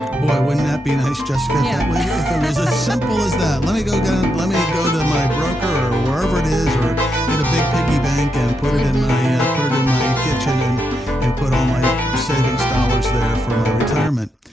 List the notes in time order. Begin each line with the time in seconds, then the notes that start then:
Already playing: B2 C3 A3 A5
0.00 A4 C5 E5
0.12 B1 G4 G5, high conga, low agogo
0.28 F3 A3 D4 F4 B4 D5 F5, cowbell, high conga, low conga, low agogo, claves
0.44 high conga, low conga
0.58 G1, cowbell, high conga, low timbale, low agogo
0.73 high conga, low agogo
0.89 G3 A3 B3, cowbell, low agogo, claves
1.04 D6, high conga
1.19 C6, cowbell, high conga, low timbale, low agogo
1.34 E1 A#5, cowbell, high conga
1.50 D3 G#3 B3 B5, cowbell, high conga, low agogo, claves
1.65 G#1 A5, cowbell, high conga
1.80 A1 G#5, cowbell, high conga, low timbale, low agogo, claves
1.95 F#5, cowbell, high conga, low agogo
2.10 C3 A3 B3 G5, cowbell, low agogo
2.26 F5, cowbell, high conga, low agogo, claves
2.41 E5, cowbell, high conga, low timbale
2.56 B1 D5, high conga, low agogo
2.70 F3 A3 D4 D5, cowbell, high conga, low conga, low agogo, claves
2.86 C5, high conga, low conga
3.01 G1 B4, cowbell, high conga, low timbale, low agogo
3.16 A#4, low agogo
3.31 G3 A3 B3 B4, cowbell, high bongo, high conga, low agogo, claves
3.42 high bongo
3.48 high conga
3.62 cowbell, low bongo, high conga, high timbale, low agogo
3.73 low bongo
3.77 E1, cowbell, high conga
3.92 D3 G#3 B3, cowbell, low bongo, high conga, high timbale, low agogo, claves
4.03 low bongo
4.08 cowbell, high conga, low timbale
4.13 low bongo
4.23 A1, cowbell, low bongo, high conga, low timbale, low agogo, claves
4.38 cowbell, low conga, low timbale, low agogo
4.43 low bongo
4.53 E3 E4 C5 E5, cowbell, high conga, low agogo
4.69 D4 B4, cowbell, high conga, low agogo, claves
4.84 C3 A3 C4 A4 B4, cowbell, high conga, low timbale
4.99 B1 C3 B3 G4, low agogo
5.14 F3 F4 F5, cowbell, high conga, low conga, low agogo, claves
5.29 F3 A3 F4 A4 B4, high conga, low conga
5.45 G1, cowbell, high conga, low timbale, low agogo
5.60 G3 D4 G4 G5, low agogo
5.75 cowbell, high conga, low agogo, claves
5.91 D3 F3 G3 D4 G4 G5, high conga
6.06 cowbell, high conga, low timbale, low agogo
6.21 E1 D3 B3 B4 D5, cowbell
6.36 cowbell, high conga, low agogo, claves
6.51 G#3 G#4 G#5, cowbell, high conga
6.66 A1 E3, cowbell, high conga, low timbale, low agogo, claves
6.82 E3 E4 E5, cowbell, high conga, low agogo
6.97 E3 E4 C5 E5, cowbell, high conga, low agogo
7.12 D4 B4, cowbell, high conga, low agogo, claves
7.27 C3 A3 C4 A4 B4, cowbell, high conga, low timbale
7.42 B1 C3 B3 G4, high conga, low agogo
7.57 F3 F4 F5, cowbell, high conga, low conga, low agogo, claves
7.72 F3 A3 F4 A4 B4, high conga, low conga
7.87 G1, cowbell, high conga, low timbale, low agogo
8.03 G3 D4 G4 G5, low agogo
8.18 cowbell, high conga, low agogo, claves
8.33 D3 F3 G3 D4 G4 G5, high conga
8.48 cowbell, high conga, low timbale, low agogo
8.63 E1 D3 B3 B4 D5, cowbell, high conga
8.78 cowbell, high conga, low agogo, claves
8.93 G#3 G#4 G#5, cowbell, high conga
9.09 A1 E3, cowbell, high conga, low timbale, low agogo, claves
9.24 E3 E4 E5, cowbell, high conga, low agogo
9.39 E3 E4 C5 E5, cowbell, high conga, low agogo
9.54 D4 B4, cowbell, high conga, low agogo, claves
9.69 C3 A3 C4 A4 B4, cowbell, high conga, low timbale
9.85 B1 C3 B3 G4, low agogo
10.00 F3 F4 F5, cowbell, high conga, low conga, low agogo, claves
10.16 F3 A3 F4 A4 B4, high conga
10.31 G1, cowbell, high conga, low timbale, low agogo
10.46 G3 D4 G4 G5, high conga, low agogo
10.61 cowbell, high conga, low agogo, claves
10.77 D3 F3 G3 D4 G4 G5, high conga
10.91 cowbell, high conga, low timbale, low agogo
11.07 E1 D3 B3 B4 D5, cowbell, high conga
11.22 cowbell, high conga, low agogo, claves
11.37 G#3 G#4 G#5, cowbell, high conga
11.52 A1 E3, cowbell, high conga, low timbale, low agogo, claves
11.67 E3 E4 E5, cowbell, high conga, low agogo
11.82 E3 E4 C5 E5, cowbell, high conga, low agogo
11.98 D4 B4, cowbell, high conga, low agogo, claves
12.13 C3 A3 A4 B4, cowbell, high conga, low timbale
12.28 B1 C3 D4 A4, high conga, low agogo
12.44 F3 F4 F5, cowbell, high conga, low conga, low agogo, claves
12.58 F3 A3 B3 G4 A4 B4, high conga, low conga
12.74 G1, cowbell, high conga, low timbale, low agogo
12.89 G3 C4 G4 A4 G5, low agogo
13.04 D4 A4, cowbell, high conga, low agogo, claves
13.20 D3 G3 G4 G5, high conga
13.35 cowbell, high conga, high timbale, low agogo
13.50 E1 D3 B3 B4 D5, cowbell, high conga, high timbale
13.65 cowbell, high conga, high timbale, low agogo, claves
13.80 G#3 G#4 G#5, cowbell, high bongo, high conga, low timbale
13.91 high bongo
13.96 A1 E3, cowbell, high conga, low timbale, low agogo, claves
14.01 low bongo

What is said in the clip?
Boy, wouldn't that be nice, Jessica? If, Yeah. that was, if it was as simple as that. Let me go. Get, let me go to my broker or wherever it is, or get a big piggy bank and put it in my uh, put it in my kitchen and and put all my savings dollars there for my retirement.